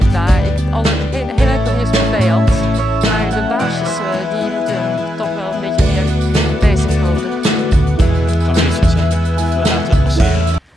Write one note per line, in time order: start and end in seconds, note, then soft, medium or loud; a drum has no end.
0.01 0.26 G1 medium
0.01 0.28 G3 soft
0.01 0.27 B3 medium
0.01 0.27 D4 medium
0.01 0.27 G4 medium
0.01 kick medium
0.01 closed hi-hat medium
0.27 1.25 D2 medium
0.27 0.56 G2 medium
0.27 0.55 D3 medium
0.27 0.56 G3 medium
0.27 0.56 B3 medium
0.27 0.56 D4 medium
0.27 0.55 G4 loud
0.27 kick loud
0.27 closed hi-hat medium
0.44 snare soft
0.57 0.83 G3 soft
0.57 0.83 B3 medium
0.57 0.83 D4 medium
0.57 0.84 G4 medium
0.57 closed hi-hat medium
0.84 1.11 G3 medium
0.84 1.11 B3 medium
0.84 1.12 D4 medium
0.84 1.11 G4 medium
0.84 snare loud
0.84 closed hi-hat medium
0.99 snare soft
1.12 1.40 G3 soft
1.12 1.40 B3 medium
1.12 1.40 D4 medium
1.12 1.39 G4 medium
1.12 closed hi-hat medium
1.38 2.11 A1 loud
1.38 1.67 A2 medium
1.38 1.67 E3 medium
1.38 1.67 A3 medium
1.38 1.67 C#4 medium
1.38 3.56 E4 medium
1.38 1.64 A4 medium
1.38 3.56 C#5 medium
1.38 1.66 C#5 medium
1.38 3.56 A5 medium
1.38 kick loud
1.38 closed hi-hat loud
1.38 tambourine soft
1.42 1.67 E4 medium
1.65 1.95 C#4 medium
1.65 1.95 E4 medium
1.65 1.92 A4 medium
1.65 1.94 C#5 medium
1.65 closed hi-hat medium
1.65 tambourine medium
1.70 1.95 A3 soft
1.93 2.22 E3 medium
1.93 2.22 A3 medium
1.93 2.22 C#4 medium
1.93 2.20 A4 medium
1.93 2.21 C#5 medium
1.93 snare loud
1.93 closed hi-hat medium
1.93 tambourine medium
1.97 2.21 E4 medium
2.19 2.44 A2 medium
2.19 2.47 C#4 medium
2.19 2.48 E4 medium
2.19 2.47 C#5 medium
2.19 2.48 E5 medium
2.19 closed hi-hat medium
2.19 tambourine medium
2.23 2.47 A3 soft
2.47 3.44 A1 medium
2.47 2.75 A2 medium
2.47 2.76 E3 medium
2.47 2.76 A3 medium
2.47 2.76 C#4 loud
2.47 2.76 E4 medium
2.47 2.75 C#5 medium
2.47 2.76 E5 medium
2.47 kick loud
2.47 closed hi-hat medium
2.47 tambourine medium
2.62 snare soft
2.74 3.04 E4 medium
2.74 3.03 C#5 medium
2.74 closed hi-hat medium
2.74 tambourine medium
2.79 3.04 A3 medium
2.79 3.04 E5 medium
3.01 3.31 E3 medium
3.01 3.32 A3 medium
3.01 snare loud
3.01 closed hi-hat medium
3.01 tambourine loud
3.05 3.31 C#4 medium
3.05 3.30 E4 medium
3.05 3.30 A4 medium
3.05 3.31 F#5 medium
3.18 snare soft
3.31 3.60 A3 soft
3.31 3.59 C#4 soft
3.31 3.59 E4 medium
3.31 3.58 A4 medium
3.31 3.58 F#5 medium
3.31 closed hi-hat medium
3.58 3.87 E2 medium
3.58 3.87 B2 loud
3.58 3.87 E3 medium
3.58 3.87 G#3 medium
3.58 3.87 B3 medium
3.58 5.77 E4 medium
3.58 3.86 E4 loud
3.58 5.77 B4 medium
3.58 3.85 D5 medium
3.58 3.86 F#5 medium
3.58 5.76 G#5 medium
3.85 4.13 B3 medium
3.85 4.13 E4 medium
3.85 4.11 C5 medium
3.85 4.13 E5 loud
3.90 4.11 E3 soft
3.90 4.13 G#3 medium
4.12 4.40 E3 medium
4.12 4.41 G#3 medium
4.12 4.40 B3 medium
4.12 4.40 E4 medium
4.41 4.67 E3 medium
4.41 4.67 G#3 medium
4.41 4.67 B3 medium
4.41 4.68 E4 medium
4.68 4.96 E2 medium
4.68 4.96 B2 medium
4.68 4.96 E3 medium
4.68 4.96 G#3 medium
4.68 4.96 B3 medium
4.68 4.96 E4 loud
4.97 5.22 E3 soft
4.97 5.22 G#3 medium
4.97 5.24 B3 medium
4.97 5.24 E4 medium
5.23 5.51 E3 medium
5.23 5.51 G#3 medium
5.23 5.52 B3 medium
5.23 5.51 E4 medium
5.53 5.79 E3 soft
5.53 5.80 G#3 soft
5.53 5.78 B3 medium
5.53 5.79 E4 medium
5.77 6.52 D2 medium
5.77 6.07 D3 medium
5.77 6.06 A3 medium
5.77 6.05 B3 medium
5.77 7.95 F#4 medium
5.77 6.03 F#4 loud
5.77 7.95 A4 medium
5.77 7.96 B4 medium
5.77 10.17 B4 medium
5.77 7.96 D5 medium
5.77 7.98 F#5 medium
5.77 7.98 D6 medium
5.77 kick loud
5.77 crash loud
5.94 snare soft
5.94 closed hi-hat soft
6.04 6.32 A3 medium
6.04 6.34 B3 medium
6.04 6.33 F#4 medium
6.04 closed hi-hat medium
6.04 tambourine medium
6.21 closed hi-hat soft
6.21 tambourine medium
6.34 6.62 D3 medium
6.34 6.61 A3 medium
6.34 6.62 B3 medium
6.34 6.61 F#4 medium
6.34 snare loud
6.34 closed hi-hat medium
6.34 tambourine loud
6.48 closed hi-hat soft
6.48 tambourine soft
6.61 6.86 D2 medium
6.61 6.89 B3 medium
6.61 6.89 F#4 medium
6.61 kick medium
6.61 closed hi-hat medium
6.61 tambourine medium
6.65 6.88 A3 medium
6.77 snare soft
6.77 closed hi-hat soft
6.88 7.13 D2 loud
6.88 7.16 D3 medium
6.88 7.17 A3 medium
6.88 7.16 B3 medium
6.88 7.15 F#4 medium
6.88 closed hi-hat loud
7.03 closed hi-hat soft
7.03 tambourine soft
7.16 7.45 A3 soft
7.16 7.44 B3 medium
7.16 7.44 F#4 medium
7.16 closed hi-hat medium
7.16 tambourine soft
7.31 closed hi-hat soft
7.43 7.72 D3 medium
7.43 7.72 A3 medium
7.43 7.71 B3 medium
7.43 7.71 F#4 medium
7.43 snare loud
7.43 closed hi-hat loud
7.43 tambourine loud
7.58 closed hi-hat soft
7.71 7.96 D2 medium
7.71 8.00 A3 soft
7.71 7.99 B3 medium
7.71 7.99 F#4 medium
7.71 kick medium
7.71 closed hi-hat medium
7.71 tambourine medium
7.87 closed hi-hat medium
7.97 8.27 E2 loud
7.97 8.72 E2 loud
7.97 8.27 B2 medium
7.97 8.27 E3 medium
7.97 8.27 G#3 medium
7.97 8.27 B3 loud
7.97 10.14 E4 medium
7.97 8.26 E4 loud
7.97 10.15 G#4 medium
7.97 10.16 B4 medium
7.97 9.90 E5 medium
7.97 10.19 G#5 medium
7.97 10.58 E6 medium
7.97 kick loud
7.97 closed hi-hat loud
8.15 closed hi-hat soft
8.27 8.55 E3 medium
8.27 8.55 G#3 medium
8.27 8.55 B3 medium
8.27 8.55 E4 medium
8.27 closed hi-hat medium
8.40 tambourine medium
8.54 8.82 E2 medium
8.54 8.82 B2 medium
8.54 8.83 E3 medium
8.54 8.83 G#3 loud
8.54 8.83 B3 medium
8.54 8.82 E4 medium
8.54 snare loud
8.54 closed hi-hat medium
8.54 tambourine loud
8.70 closed hi-hat medium
8.83 9.79 E2 medium
8.83 9.10 E3 medium
8.83 9.10 G#3 medium
8.83 9.11 B3 medium
8.83 9.10 E4 medium
8.83 kick loud
8.83 closed hi-hat medium
8.83 tambourine medium
8.97 snare soft
8.97 closed hi-hat soft
9.10 9.38 E3 medium
9.10 9.38 G#3 medium
9.10 9.38 B3 medium
9.10 9.38 E4 medium
9.10 closed hi-hat loud
9.24 closed hi-hat medium
9.24 tambourine soft
9.37 9.66 B3 medium
9.37 9.66 E4 medium
9.37 9.62 G#5 medium
9.37 closed hi-hat medium
9.37 tambourine soft
9.41 9.67 E3 medium
9.41 9.67 G#3 medium
9.52 closed hi-hat soft
9.63 9.90 F#5 medium
9.63 snare loud
9.63 closed hi-hat loud
9.63 tambourine loud
9.69 9.94 E2 medium
9.69 9.94 B2 medium
9.69 9.94 E3 medium
9.69 9.94 G#3 medium
9.69 9.94 B3 medium
9.69 9.92 E4 medium
9.91 10.17 C#2 medium
9.91 10.21 B3 medium
9.91 10.20 E4 medium
9.91 10.17 E5 medium
9.91 kick medium
9.91 closed hi-hat medium
9.91 tambourine medium
9.95 10.21 E3 soft
9.95 10.21 G#3 medium
10.06 closed hi-hat medium
10.16 10.58 E4 medium
10.16 10.58 A4 medium
10.16 10.58 C#5 medium
10.16 10.58 E5 medium
10.16 crash loud
10.20 10.58 E2 loud
10.20 10.49 E3 loud
10.20 10.49 A3 medium
10.20 10.33 F#4 medium
10.20 10.58 C#5 medium
10.20 10.58 A5 medium
10.20 kick loud
10.24 10.49 C#4 loud
10.24 10.48 E4 loud
10.33 10.58 A4 medium
10.33 closed hi-hat soft
10.47 10.58 C#4 medium
10.47 10.58 E4 medium
10.47 closed hi-hat medium
10.47 tambourine medium
10.52 10.58 A3 medium